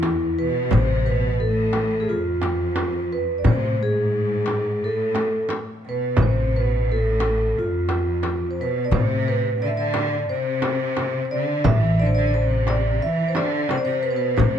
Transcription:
Already playing: cello section E2, vibraphone E4
0.03 darbuka tek, frame drum
0.20 darbuka ka
0.39 cello section B2, vibraphone B4
0.71 upright bass A1, vibraphone C5, darbuka dum, frame drum
0.75 cello section C3
1.05 vibraphone B4, darbuka ka
1.10 cello section B2
1.39 cello section A2, vibraphone A4, darbuka ka
1.73 darbuka tek, frame drum
1.92 darbuka ka
2.00 vibraphone G#4
2.09 cello section F2, vibraphone F4
2.42 darbuka tek, frame drum
2.76 darbuka tek, frame drum
2.93 darbuka ka
3.13 vibraphone B4
3.38 vibraphone D5
3.44 upright bass A2, cello section C3, vibraphone C5, frame drum, darbuka dum
3.63 darbuka ka
3.80 cello section G#2, vibraphone G#4
4.13 darbuka ka
4.29 darbuka ka
4.46 darbuka tek, frame drum
4.83 cello section A2, vibraphone A4
5.15 darbuka tek, frame drum
5.49 darbuka tek, frame drum
5.85 cello section B2, darbuka ka
5.89 vibraphone B4
6.17 upright bass A1, cello section C3, frame drum, darbuka dum
6.23 vibraphone C5
6.52 cello section B2, darbuka ka
6.56 vibraphone B4
6.85 cello section A2, darbuka ka
6.92 vibraphone A4
7.20 darbuka tek, frame drum
7.38 darbuka ka
7.55 cello section F2, vibraphone F4
7.89 darbuka tek, frame drum
8.23 darbuka tek, frame drum
8.40 darbuka ka
8.51 vibraphone C5
8.59 cello section B2, vibraphone B4
8.85 vibraphone D5
8.91 upright bass A2, cello section C3, vibraphone C5, darbuka dum, frame drum
9.26 vibraphone B4, darbuka ka
9.59 cello section D3, vibraphone D5, darbuka ka
9.67 vibraphone E5
9.76 cello section D3, vibraphone D5
9.94 darbuka tek, frame drum
10.11 darbuka ka
10.30 cello section C3, vibraphone C5
10.62 darbuka tek, frame drum
10.97 darbuka tek, frame drum
11.14 darbuka ka
11.25 vibraphone C5
11.31 cello section D3, vibraphone D5
11.64 upright bass A1, cello section E3, vibraphone E5, frame drum, darbuka dum
12.00 cello section D3, vibraphone D5, darbuka ka
12.06 vibraphone C5
12.15 cello section D3, vibraphone D5
12.27 vibraphone D5
12.34 cello section C3, vibraphone C5, darbuka ka
12.67 vibraphone D5, darbuka tek, frame drum
12.85 darbuka ka
13.02 cello section E3, vibraphone E5
13.29 vibraphone C5
13.35 cello section D3, vibraphone D5, darbuka tek, frame drum
13.69 cello section C3, vibraphone C5, darbuka tek, frame drum
13.78 vibraphone D5
13.84 cello section C3, vibraphone C5, darbuka ka
14.03 cello section B2, vibraphone B4
14.11 vibraphone C5
14.16 vibraphone B4
14.37 upright bass A2, cello section C3, vibraphone C5, frame drum, darbuka dum

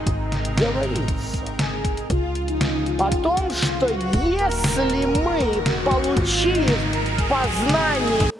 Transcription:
Already playing: analog synth pad C3 D#3 G#3 D#4, analog polysynth D#4
0.07 analog synth bass G#1, analog synth pad A#4, kick, closed hi-hat
0.32 snare, closed hi-hat
0.45 closed hi-hat
0.58 snare, closed hi-hat
0.83 closed hi-hat
0.96 closed hi-hat, mid tom
1.08 kick, closed hi-hat
1.34 kick, closed hi-hat
1.46 closed hi-hat
1.59 analog polysynth G#4, snare, closed hi-hat
1.85 kick, closed hi-hat
1.97 closed hi-hat
2.10 analog synth bass C#2, analog synth pad C#3 F3 G#3 F4 G#4, string machine F4, analog polysynth F4, kick, closed hi-hat, riser
2.35 closed hi-hat
2.48 string machine D#4, analog polysynth D#4, closed hi-hat
2.61 snare, closed hi-hat
2.86 string machine F4, analog polysynth F4, closed hi-hat
2.99 closed hi-hat
3.12 kick, closed hi-hat
3.37 kick, closed hi-hat
3.50 string machine F4, analog polysynth F4, closed hi-hat
3.63 snare, closed hi-hat
3.88 string machine F#4, analog polysynth F#4, closed hi-hat
4.01 closed hi-hat
4.13 analog synth bass D#1, analog synth pad A#2 D#3 F#3 D#4 F#4, kick, closed hi-hat
4.39 string machine A#4, analog polysynth A#4, closed hi-hat
4.51 closed hi-hat
4.64 snare, closed hi-hat
4.90 closed hi-hat
5.02 closed hi-hat
5.15 kick, closed hi-hat
5.40 kick, closed hi-hat
5.53 closed hi-hat
5.66 analog polysynth F#4, string machine F#4, snare, closed hi-hat
5.91 kick, closed hi-hat
6.04 closed hi-hat
6.17 analog synth bass G#1, analog synth pad C3 G#3, string machine F4, analog polysynth F4, kick, closed hi-hat
6.42 closed hi-hat
6.55 string machine D#4, analog polysynth D#4, closed hi-hat
6.68 snare, closed hi-hat
6.93 string machine A#4, analog polysynth A#4, closed hi-hat
7.06 closed hi-hat
7.18 analog polysynth G#4, string machine G#4, kick, closed hi-hat
7.44 kick, closed hi-hat
7.57 closed hi-hat
7.69 snare, closed hi-hat
7.95 closed hi-hat
8.08 closed hi-hat
8.20 analog synth bass G#1, kick, closed hi-hat

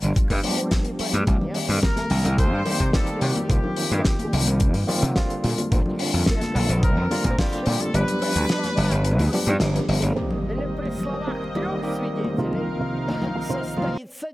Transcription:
Already playing: tine electric piano F3 G3 B3 D4 G4, trumpet section F4
0.02 slap bass G1, closed hi-hat
0.16 kick, closed hi-hat
0.30 slap bass G2, kick, open hi-hat
0.43 tine electric piano F3 G3 B3 D4 G4, open hi-hat, high conga, low conga
0.58 closed hi-hat
0.71 kick, snare, closed hi-hat
0.85 closed hi-hat
0.99 muted slap bass stroke, open hi-hat
1.13 slap bass G2, closed hi-hat, high conga
1.27 slap bass C2, tine electric piano D#3 G3 A#3 C4 G4, kick, closed hi-hat
1.41 low conga
1.54 open hi-hat
1.69 slap bass G2, open hi-hat
1.83 trumpet section A#4, kick, snare, closed hi-hat
1.96 snare, closed hi-hat, high conga
2.10 slap bass C2, open hi-hat, low conga
2.25 slap bass C2, closed hi-hat
2.38 trumpet section C5, kick, closed hi-hat
2.53 slap bass G2
2.65 tine electric piano D#3 G3 A#3 C4 G4, open hi-hat, high conga, low conga
2.80 slap bass C3, kick, closed hi-hat
2.93 tine electric piano D#3 G3 A#3 C4 G4, trumpet section A4, kick, snare, closed hi-hat
3.07 closed hi-hat
3.21 slap bass C3, trumpet section G4, open hi-hat
3.36 closed hi-hat, high conga
3.48 slap bass C2, tine electric piano D#3 F3 A#3 C4 F4, kick, closed hi-hat
3.64 low conga
3.76 open hi-hat
3.92 slap bass G2, closed hi-hat
4.05 kick, snare, closed hi-hat
4.19 closed hi-hat, high conga
4.33 slap bass C2, open hi-hat, low conga
4.47 slap bass C2, closed hi-hat
4.60 kick, closed hi-hat
4.74 slap bass G2, open hi-hat
4.88 tine electric piano D#3 F3 A#3 C4 F4, open hi-hat, high conga, low conga
5.02 slap bass C3, closed hi-hat
5.16 tine electric piano D3 G3 A#3 C4 F4, kick, snare, closed hi-hat
5.30 closed hi-hat
5.44 slap bass A#2, open hi-hat
5.58 closed hi-hat, high conga
5.71 slap bass A#1, tine electric piano D3 G3 A#3 C4 F4, kick, closed hi-hat
5.86 low conga
5.99 open hi-hat
6.13 slap bass F2, open hi-hat
6.26 trumpet section A4, kick, snare, closed hi-hat
6.41 snare, closed hi-hat, high conga
6.55 slap bass A#1, open hi-hat, low conga
6.69 slap bass A#1, closed hi-hat
6.83 trumpet section A#4, kick, closed hi-hat
6.97 slap bass F2
7.10 tine electric piano D3 G3 A#3 C4 F4, open hi-hat, high conga, low conga
7.24 slap bass A#2, trumpet section A#4, kick, closed hi-hat
7.38 tine electric piano D3 G3 A#3 C4 F4, trumpet section G4, kick, snare, closed hi-hat
7.53 closed hi-hat
7.66 slap bass A#2, open hi-hat
7.80 trumpet section A4, closed hi-hat, high conga
7.93 slap bass G1, tine electric piano F3 G3 B3 D4 G4, trumpet section B4, closed hi-hat
8.08 closed hi-hat, low conga
8.22 open hi-hat
8.36 slap bass D2, closed hi-hat
8.49 snare, closed hi-hat
8.64 snare, closed hi-hat, high conga
8.77 slap bass G1, open hi-hat, low conga
8.91 slap bass G1, closed hi-hat
9.04 closed hi-hat
9.19 slap bass D2, open hi-hat
9.32 tine electric piano F3 G3 B3 D4 G4, open hi-hat, high conga, low conga
9.46 slap bass G2, closed hi-hat
9.60 slap bass G1, snare, closed hi-hat
9.76 closed hi-hat
9.88 slap bass G1, open hi-hat
10.02 slap bass G1, closed hi-hat, high conga
10.16 tine electric piano D#3 G3 A#3 C4 G4, analog synth pad A#3 C4 D#5, clean electric guitar C4 D#4 A#4, impact
10.31 low conga
10.58 clean electric guitar C4 D#4 A#4
10.85 high conga
10.99 low conga
11.13 muted clean electric guitar stroke
11.27 clean electric guitar C4 D#4 A#4
11.55 tine electric piano D#3 G3 A#3 C4 G4, muted clean electric guitar stroke, high conga, low conga
11.83 tine electric piano D#3 G3 A#3 C4 G4
12.24 high conga
12.37 tine electric piano C2 D#3 F3 A#3 C4 F4, clean electric guitar C3 D#4 F4 A#4, analog synth pad C3 D#4 A#4 F5
12.53 low conga
12.80 clean electric guitar C3 D#4 F4 A#4
13.09 high conga
13.22 low conga
13.35 muted clean electric guitar stroke
13.49 clean electric guitar C3 D#4 F4 C5
13.77 tine electric piano C2 D#3 F3 A#3 C4 F4, muted clean electric guitar stroke, high conga, low conga

